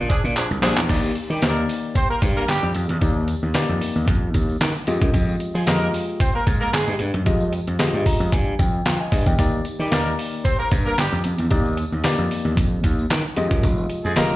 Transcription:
0.10 F3 D4 G#4, kick, closed hi-hat, tambourine
0.24 A#2, tambourine
0.36 F3 D4 G#4, clap, closed hi-hat, tambourine
0.51 C2
0.62 A#1 F3 A#3 D4 G4 G#4 C5, clap, open hi-hat, tambourine
0.77 E2, clap, closed hi-hat
0.89 D#2 A#3 D#4 G4 D5, kick, closed hi-hat, crash, tambourine
1.03 tambourine
1.15 closed hi-hat, tambourine
1.30 D#3 G3 G4, tambourine
1.42 D#2 A#3 D#4 G4 A#4 C5, snare, clap, closed hi-hat, tambourine
1.49 D5
1.69 open hi-hat, tambourine
1.95 C4 C5, kick, closed hi-hat, tambourine
2.10 A#3 A#4
2.22 G2, kick, closed hi-hat, tambourine
2.36 A#3 A#4, tambourine
2.48 G3 G4, snare, clap, closed hi-hat, tambourine
2.63 F2
2.75 F2, closed hi-hat, tambourine
2.89 E2, closed hi-hat
3.01 D#2 A#3 D#4 G4 D5, kick, closed hi-hat, tambourine
3.28 closed hi-hat, tambourine
3.43 D#2
3.54 A#3 D#4 G4 D5, snare, clap, closed hi-hat, tambourine
3.69 F2
3.81 open hi-hat, tambourine
3.96 D#2
4.08 F2, kick, closed hi-hat, tambourine
4.34 D#2, kick, closed hi-hat, tambourine
4.49 tambourine
4.61 D#3, snare, clap, closed hi-hat, tambourine
4.87 F2 G#3 F4 G4 D#5, closed hi-hat, tambourine
5.02 F#2, kick, closed hi-hat
5.14 F2, kick, closed hi-hat, tambourine
5.28 tambourine
5.40 closed hi-hat, tambourine
5.55 F3 G#3 G#4, tambourine
5.67 F2 G#3 A#3 F4 G4 A#4 D#5, snare, clap, closed hi-hat, tambourine
5.94 open hi-hat, tambourine
6.20 C4 C5, kick, closed hi-hat, tambourine
6.34 A#3 A#4
6.47 G#2, kick, closed hi-hat, tambourine
6.61 A#3 A#4, tambourine
6.73 G#3 G#4, snare, clap, closed hi-hat, tambourine
6.87 G2
6.99 G2, closed hi-hat, tambourine
7.14 F#2, closed hi-hat
7.26 F2 G#3 F4 G4 D#5, kick, closed hi-hat, tambourine
7.40 tambourine
7.53 closed hi-hat, tambourine
7.67 F2, closed hi-hat
7.79 G#3 F4 G4 D#5, snare, clap, closed hi-hat, tambourine
7.93 G2
8.06 A#5, kick, open hi-hat, tambourine
8.20 F2
8.32 G2 G#5, kick, closed hi-hat, tambourine
8.59 F2 G5, kick, closed hi-hat, tambourine
8.86 F3 F5 G5 C6, snare, clap, closed hi-hat, tambourine
9.00 D#5 G#5
9.12 G2 D#5, kick, open hi-hat, tambourine
9.26 E2 D5 G5, kick, closed hi-hat, tambourine
9.39 D#2 A#3 D#4 G4 D5, kick, closed hi-hat, tambourine
9.65 closed hi-hat, tambourine
9.79 D#3 G3 G4, tambourine
9.91 D#2 A#3 D#4 G4 A#4 D5, snare, clap, closed hi-hat, tambourine
10.19 open hi-hat, tambourine
10.45 C4 C5, kick, closed hi-hat, tambourine
10.59 A#3 A#4
10.71 G2, kick, closed hi-hat, tambourine
10.85 A#3 A#4, tambourine
10.98 G3 G4, snare, clap, closed hi-hat, tambourine
11.12 F2
11.24 F2, closed hi-hat, tambourine
11.38 E2, closed hi-hat, tambourine
11.50 D#2 A#3 D#4 G4 D5, kick, closed hi-hat, tambourine
11.65 tambourine
11.77 closed hi-hat, tambourine
11.92 D#2
12.04 A#3 D#4 G4 D5, snare, clap, closed hi-hat, tambourine
12.18 F2
12.31 open hi-hat, tambourine
12.45 D#2
12.57 F2, kick, closed hi-hat, tambourine
12.84 D#2, kick, closed hi-hat, tambourine
12.99 tambourine
13.10 D#3, snare, clap, closed hi-hat, tambourine
13.36 F2 G#3 F4 G4 D#5, closed hi-hat, tambourine
13.51 F#2, kick, closed hi-hat, tambourine
13.63 F1, kick, closed hi-hat, tambourine
13.78 tambourine
13.90 closed hi-hat, tambourine
14.04 F2 G#3 G#4, tambourine
14.16 F1 G#3 A#3 F4 G4 A#4 D#5, snare, clap, closed hi-hat, tambourine

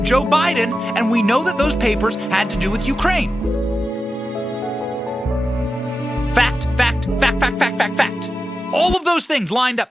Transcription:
Already playing: F#1 A2 F#3 A3 C#4 E4 G#4 A4 E5
0.26 C#5 A5
0.54 B5
0.72 E5 C#6
1.17 B5
1.44 C#5 A5
1.60 G#1 D3 G#3 D4 F#4
1.65 B4 E5
2.53 D1
2.99 E1
3.41 A1 B2 A3 C#4 E4 G#4
3.46 B4 C5
3.54 C#5
4.35 G#4 E5
4.62 A4 F#5
4.81 B4 G#5
5.07 C#5 A5
5.25 B1 B2 A3 B3 D4 A4
5.29 C#5 D5
6.17 G#1
6.63 C#2
7.06 F#1 A2 F#3 A3 C#4 E4 G#4
7.10 A4 D#5
7.18 E5
8.88 G#1 D3 G#3 D4

